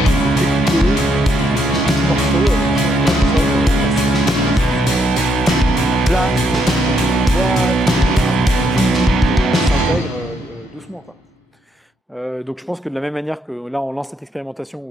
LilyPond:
<<
  \new Staff \with { instrumentName = "Clean electric guitar" } { \time 4/4 \key cis \minor \tempo 4 = 100 <cis gis cis' e'>16 <gis cis' e'>16 <cis gis cis' e'>16 <gis cis' e'>16 <cis gis cis' e'>8 <cis gis cis' e'>8. <gis cis' e'>16 <cis gis cis' e'>16 <gis cis' e'>16 <cis gis cis' e'>8 <cis gis cis' e'>16 <gis cis' e'>16 | <cis gis cis' e'>16 <gis cis' e'>16 <cis gis cis' e'>16 <gis cis' e'>16 <cis gis cis' e'>8 <cis gis cis' e'>8. <gis cis' e'>16 <cis gis cis' e'>16 <gis cis' e'>16 <cis gis cis' e'>8 <b, dis fis b dis'>16 <fis b dis'>16 | r1 | r1 |
r1 | }
  \new Staff \with { instrumentName = "Distorted electric guitar" } { \clef bass \time 4/4 \key cis \minor <cis gis cis'>8 <cis gis cis'>8 <cis gis cis'>8 <cis gis cis'>8 <cis gis cis'>8 <cis gis cis'>8 <cis gis cis'>8 <cis gis cis'>8 | <cis gis cis'>8 <cis gis cis'>8 <cis gis cis'>8 <cis gis cis'>8 <cis gis cis'>8 <cis gis cis'>8 <cis gis cis'>8 <b, fis b>8 | <b, fis b>8 <b, fis b>8 <b, fis b>8 <b, fis b>8 <b, fis b>8 <b, fis b>8 <b, fis b>8 <b, fis b>8 | <b, fis b>8 <b, fis b>8 <b, fis b>8 <b, fis b>8 <b, fis b>8 <b, fis b>8 <b, fis b>8 <b, fis b>8 |
<e, b, e>8 r2. r8 | }
  \new Staff \with { instrumentName = "Picked electric bass" } { \clef bass \time 4/4 \key cis \minor cis,8 cis,8 cis,8 cis,8 cis,4 cis,8 cis,8 | cis,8 cis,8 cis,8 cis,8 cis,8 cis,8 ais,,8 b,,8 | b,,8 b,,8 b,,8 b,,8 b,,4 b,,8 b,,8 | b,,8 b,,8 b,,8 b,,8 b,,8 b,,8 b,,8 fis,8 |
e,,8 r2. r8 | }
  \new DrumStaff \with { instrumentName = "Drums" } \drummode { \time 4/4 <hh bd>8 hh8 <hh sn>16 bd16 hh8 <hh bd>8 hh16 sn16 <hh sn>8 hh8 | <hh bd>8 hh8 <hh sn>16 bd16 <hh bd>8 <hh bd>8 hh16 sn16 <hh sn>8 <hh bd>8 | hh8 hh8 <hh sn>16 bd16 hh8 <hh bd>8 hh16 sn16 <hh sn>8 hh8 | <hh bd>8 hh8 <hh sn>16 bd16 <hh bd>8 <hh bd>8 hh16 sn16 bd16 bd16 bd16 sn16 |
<cymc bd>4 r4 r4 r4 | }
>>